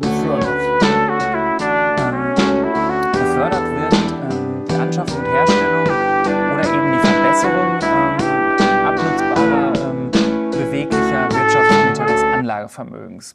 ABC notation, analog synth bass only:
X:1
M:4/4
L:1/8
Q:"Swing 16ths" 1/4=77
K:D
V:1 name="Analog synth bass" clef=bass
D,, D,,2 C,, A,,, B,,, C,, D,, | E,, E,,2 G,, E, E,,2 G,,,- | G,,, G,,,2 G,,, D,, A,,, B,,, G,,, | A,,, A,,,2 A,,, D,, A,,2 D,, |]